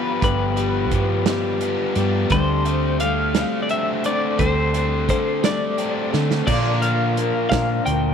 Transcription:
Already playing: steel-string acoustic guitar F3 B3 F4 G4, overdriven electric guitar F3 G3 B3, clean electric guitar B4
0.22 picked electric bass G1, overdriven electric guitar G2, steel-string acoustic guitar G2 D3 F3 B3 F4 G4, clean electric guitar B4, kick, closed hi-hat
0.57 overdriven electric guitar G3, closed hi-hat
0.91 picked electric bass G2, overdriven electric guitar F3, steel-string acoustic guitar F3 B3 F4 G4, kick, closed hi-hat
1.26 steel-string acoustic guitar G2 D3 F3 B3 F4 G4, overdriven electric guitar G3, snare, closed hi-hat
1.61 overdriven electric guitar B3, closed hi-hat
1.95 picked electric bass G2, steel-string acoustic guitar F3 B3 F4 G4, overdriven electric guitar G3, closed hi-hat
2.30 picked electric bass D2, overdriven electric guitar D3, steel-string acoustic guitar D3 G3 C4 D4 A4, clean electric guitar C5, kick, closed hi-hat
2.65 overdriven electric guitar A3, closed hi-hat
3.00 overdriven electric guitar D3, steel-string acoustic guitar G3 C4 D4 A4, clean electric guitar F5, closed hi-hat
3.35 steel-string acoustic guitar D3 G3 C4 D4 A4, overdriven electric guitar A3, snare, closed hi-hat
3.62 clean electric guitar D5
3.69 overdriven electric guitar C4, clean electric guitar E5, closed hi-hat
4.04 overdriven electric guitar A3, steel-string acoustic guitar C4 D4 A4, clean electric guitar D5, closed hi-hat
4.38 picked electric bass D2, steel-string acoustic guitar D3 G3 C4 D4 A4, overdriven electric guitar D3, clean electric guitar C5, kick, closed hi-hat
4.74 overdriven electric guitar A3, closed hi-hat
5.08 overdriven electric guitar D3, picked electric bass D3, steel-string acoustic guitar G3 C4 D4 A4, clean electric guitar C5, kick, closed hi-hat
5.43 steel-string acoustic guitar D3 G3 C4 D4 A4, overdriven electric guitar A3, clean electric guitar D5, snare, closed hi-hat
5.78 overdriven electric guitar C4, closed hi-hat
6.12 picked electric bass D3, overdriven electric guitar A3, steel-string acoustic guitar C4 D4 A4, snare
6.31 snare
6.46 overdriven electric guitar A#2 F3 A#3 D4 F4, steel-string acoustic guitar A#2 D3 F3 A#3 D4 A#4, picked electric bass A#2, tonewheel organ D4 F4 A#4, clean electric guitar D5, kick, crash
6.82 clean electric guitar F5, closed hi-hat
7.17 steel-string acoustic guitar F3 A#3 D4 A#4, closed hi-hat
7.50 picked electric bass A#2, steel-string acoustic guitar A#2 D3 F3 A#3 D4 A#4, clean electric guitar F5, kick, snare, closed hi-hat
7.86 picked electric bass D2, clean electric guitar G5, closed hi-hat

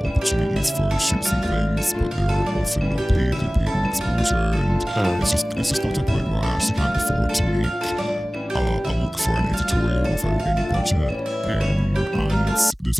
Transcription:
Already playing: upright bass A1
0.04 nylon-string guitar E3 G3 C#4 E4, high conga, claves
0.21 cuban tres G4, high conga
0.38 nylon-string guitar E3 G3 C#4 E4, high conga
0.55 upright bass E2, nylon-string guitar G3 C#4 E4, cuban tres E5, high conga, low conga, claves
0.74 muted nylon-string guitar stroke, high conga, low conga
0.90 nylon-string guitar G3 C#4 E4, cuban tres A4, high conga
1.07 upright bass D2, nylon-string guitar E3 G3 C#4 E4, high conga, claves
1.25 cuban tres F4, high conga
1.42 nylon-string guitar D3 A3 D4 F4, cuban tres F4, high conga
1.60 high conga
1.77 nylon-string guitar D3 A3 D4 F4, cuban tres A4, high conga, claves
1.94 upright bass A1, nylon-string guitar A3 D4 F4, high conga
2.11 cuban tres F5, muted nylon-string guitar stroke, high conga
2.29 nylon-string guitar A3 D4 F4, cuban tres A4, high conga, claves
2.45 upright bass A1, nylon-string guitar D3 A3 D4 F4, cuban tres D5, high conga
2.63 high conga
2.80 nylon-string guitar E3 G3 C#4 E4, high conga, claves
2.98 cuban tres G4, high conga
3.14 nylon-string guitar E3 G3 C#4 E4, high conga
3.32 upright bass E2, nylon-string guitar G3 C#4 E4, cuban tres E5, high conga, low conga, claves
3.49 muted nylon-string guitar stroke, high conga
3.66 nylon-string guitar G3 C#4 E4, cuban tres A4, high conga
3.83 upright bass D2, nylon-string guitar E3 G3 C#4 E4, high conga, claves
4.01 cuban tres F4, high conga
4.18 nylon-string guitar D3 A3 D4 F4, cuban tres F4, high conga
4.36 high conga
4.52 nylon-string guitar D3 A3 D4 F4, cuban tres A4, high conga, claves
4.69 upright bass A1, nylon-string guitar A3 D4 F4, high conga
4.87 cuban tres F5, muted nylon-string guitar stroke, high conga
5.04 nylon-string guitar A3 D4 F4, cuban tres A4, high conga, claves
5.21 upright bass A1, nylon-string guitar D3 A3 D4 F4, cuban tres D5, high conga
5.39 high conga
5.55 nylon-string guitar E3 G3 C#4 E4, high conga, claves
5.74 cuban tres G4, high conga
5.90 nylon-string guitar E3 G3 C#4 E4, high conga
6.08 upright bass E2, nylon-string guitar G3 C#4 E4, cuban tres E5, high conga, low conga, claves
6.25 muted nylon-string guitar stroke, high conga, low conga
6.42 nylon-string guitar G3 C#4 E4, cuban tres A4, high conga
6.59 upright bass D2, nylon-string guitar E3 G3 C#4 E4, high conga, claves
6.77 cuban tres F4, high conga
6.94 nylon-string guitar D3 A3 D4 F4, cuban tres F4
7.12 high conga
7.29 nylon-string guitar D3 A3 D4 F4, cuban tres A4, high conga, claves
7.46 upright bass A1, nylon-string guitar A3 D4 F4, high conga
7.64 cuban tres F5, muted nylon-string guitar stroke, high conga
7.81 nylon-string guitar A3 D4 F4, cuban tres A4, high conga, claves
7.98 upright bass A1, nylon-string guitar D3 A3 D4 F4, cuban tres D5, high conga
8.16 high conga
8.33 nylon-string guitar E3 G3 C#4 E4, high conga, claves
8.50 cuban tres G4, high conga
8.67 nylon-string guitar E3 G3 C#4 E4, high conga
8.84 upright bass E2, nylon-string guitar G3 C#4 E4, cuban tres E5, high conga, low conga, claves
9.01 muted nylon-string guitar stroke, high conga
9.18 nylon-string guitar G3 C#4 E4, cuban tres A4, high conga
9.35 upright bass D2, nylon-string guitar E3 G3 C#4 E4, high conga, claves
9.53 cuban tres F4, high conga
9.70 nylon-string guitar D3 A3 D4 F4, cuban tres F4, high conga
9.87 bansuri C#5, high conga
10.04 nylon-string guitar D3 A3 D4 F4, cuban tres A4, bansuri D5, high conga, claves
10.22 upright bass A1, nylon-string guitar A3 D4 F4, bansuri E5, high conga
10.39 cuban tres F5, bansuri F5, muted nylon-string guitar stroke, high conga
10.53 nylon-string guitar D4 F4, cuban tres A4, bansuri E5, high conga
10.58 nylon-string guitar A3, claves
10.65 bansuri F5
10.74 upright bass A1, nylon-string guitar D3 A3 D4 F4, cuban tres D5, bansuri G5, high conga
10.91 bansuri D5, high conga
11.08 nylon-string guitar E3 G3 C#4 E4, bansuri C#5, high conga, claves
11.26 cuban tres E4, high conga
11.43 nylon-string guitar E3 G3 C#4 E4, high conga
11.60 upright bass E2, nylon-string guitar G3 C#4 E4, cuban tres C#5, high conga, low conga, claves
11.77 muted nylon-string guitar stroke, high conga, low conga
11.94 nylon-string guitar G3 C#4 E4, cuban tres G4, high conga
12.12 upright bass D2, nylon-string guitar E3 G3 C#4 E4, high conga, claves
12.30 cuban tres F4, bansuri A#5, high conga
12.46 nylon-string guitar D3 A3 D4 F4, cuban tres F4, bansuri A5, high conga
12.65 high conga

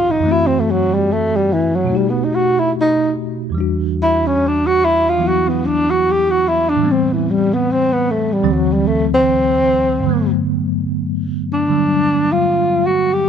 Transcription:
Already playing: tine electric piano C2 G2 A2 A#2 D#3 F3 C4 D4 D#4 F4 G4, tenor saxophone F4
0.11 tenor saxophone D#4
0.20 tine electric piano F#2 E3
0.26 tine electric piano A3 C4
0.31 tenor saxophone E4, tine electric piano F#4
0.47 tenor saxophone C4
0.60 tenor saxophone A3
0.71 tenor saxophone F#3
0.94 tenor saxophone G3
1.13 tenor saxophone A3
1.36 tenor saxophone G3
1.53 tenor saxophone E3
1.75 tenor saxophone F#3
1.84 tine electric piano B2 F#4
1.90 tine electric piano A3 D#4
1.95 tenor saxophone G3, tine electric piano G4
2.10 tenor saxophone B3
2.24 tenor saxophone D#4
2.35 tenor saxophone F#4
2.59 tenor saxophone E4
2.81 tenor saxophone D#4
3.50 tine electric piano E2 E3
3.55 tine electric piano G3 D4
3.61 tine electric piano F#4
4.02 tenor saxophone E4
4.27 tenor saxophone C#4
4.47 tenor saxophone D4
4.67 tenor saxophone F#4
4.84 tenor saxophone E4
5.09 tenor saxophone F4
5.19 tine electric piano E3 F#3 B3 E4
5.28 tenor saxophone F#4
5.49 tenor saxophone B3
5.66 tenor saxophone D4
5.90 tenor saxophone F#4
6.11 tenor saxophone G4
6.30 tenor saxophone F#4
6.48 tenor saxophone E4
6.69 tenor saxophone D4
6.76 tine electric piano A2 E3
6.82 tine electric piano G3 B3
6.87 tine electric piano C4
6.91 tenor saxophone C4
7.13 tenor saxophone E3
7.31 tenor saxophone G3
7.54 tenor saxophone B3
7.72 tenor saxophone C4
7.93 tenor saxophone B3
8.11 tenor saxophone A3
8.33 tenor saxophone G3
8.43 tine electric piano D2 D3 E3 F#3 C4
8.53 tenor saxophone F#3
8.73 tenor saxophone G3
8.87 tenor saxophone A3
9.14 tenor saxophone C4
10.00 tine electric piano G2 D3
10.06 tine electric piano F#3 A3
10.11 tine electric piano B3
11.53 tenor saxophone D4
11.69 tine electric piano D3 F#3 G3
12.32 tenor saxophone F4
12.87 tenor saxophone F#4
13.13 tenor saxophone G4

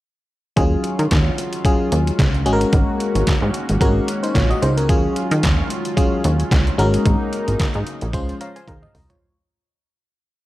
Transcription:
0.56 analog synth bass D#2, analog synth pad D#3 F#3 G#3 C#4 F4, fm electric piano F#3 C#4 F4 G#4, kick, closed hi-hat
0.84 closed hi-hat
0.99 analog synth bass D#3, closed hi-hat
1.11 analog synth bass D#2, kick, snare, clap, closed hi-hat
1.38 closed hi-hat
1.53 closed hi-hat
1.65 fm electric piano F#3 C#4 F4 G#4, kick, closed hi-hat
1.92 analog synth bass D#2, closed hi-hat
2.07 closed hi-hat
2.19 analog synth bass C#2, kick, snare, clap, closed hi-hat
2.34 closed hi-hat
2.46 analog synth bass G#1, fm electric piano G#3 C#4 F#4 G#4, analog synth pad A#3 F#4, closed hi-hat
2.53 fm electric piano A#4
2.61 closed hi-hat
2.73 analog synth bass G#1, kick, closed hi-hat
3.00 closed hi-hat
3.15 analog synth bass G#1, closed hi-hat
3.27 analog synth bass G#2, kick, snare, clap, closed hi-hat
3.42 analog synth bass G#2
3.54 closed hi-hat
3.69 analog synth bass G#1, closed hi-hat
3.80 analog synth bass G#1, fm electric piano G#3 C#4 F#4 A#4, kick, closed hi-hat
4.08 closed hi-hat
4.23 fm electric piano D#4 C5, closed hi-hat
4.35 analog synth bass A#1, fm electric piano F4 C#5, kick, snare, clap, closed hi-hat
4.50 fm electric piano F#4 D#5, closed hi-hat
4.62 analog synth bass C#2, fm electric piano D#4 C5, closed hi-hat
4.77 fm electric piano C#4 A#4, closed hi-hat
4.89 analog synth bass D#2, fm electric piano F#3 C#4 F4 G#4, analog synth pad F#3 F4, kick, closed hi-hat
5.16 closed hi-hat
5.31 analog synth bass D#3, closed hi-hat
5.43 analog synth bass D#2, kick, snare, clap, closed hi-hat
5.70 closed hi-hat
5.85 closed hi-hat
5.97 fm electric piano F#3 C#4 F4 G#4, kick, closed hi-hat
6.24 analog synth bass D#2, closed hi-hat
6.40 closed hi-hat
6.51 analog synth bass C#2, kick, snare, clap, closed hi-hat
6.67 closed hi-hat
6.78 analog synth bass G#1, analog synth pad C#3 G#3 A#3 D#4, fm electric piano G#3 C#4 F#4 A#4, closed hi-hat
6.94 closed hi-hat
7.06 analog synth bass G#1, kick, closed hi-hat
7.33 closed hi-hat
7.48 analog synth bass G#1, closed hi-hat
7.60 kick, snare, clap, closed hi-hat
7.74 analog synth bass G#2, closed hi-hat
7.87 closed hi-hat
8.01 analog synth bass A#1, closed hi-hat
8.13 analog synth bass C#2, analog synth pad F3 F4 C5, fm electric piano G#3 C#4 F4 C5, kick, closed hi-hat
8.29 closed hi-hat
8.41 fm electric piano C#5 F5 A#5, closed hi-hat
8.56 fm electric piano C5 G#5, closed hi-hat
8.68 analog synth bass D#2, fm electric piano G#4 F5 A#5, kick, closed hi-hat, high tom
8.82 fm electric piano D#5, mid tom
8.95 analog synth bass C2, mid tom, open hi-hat
9.09 fm electric piano F4 C#5, closed hi-hat, floor tom

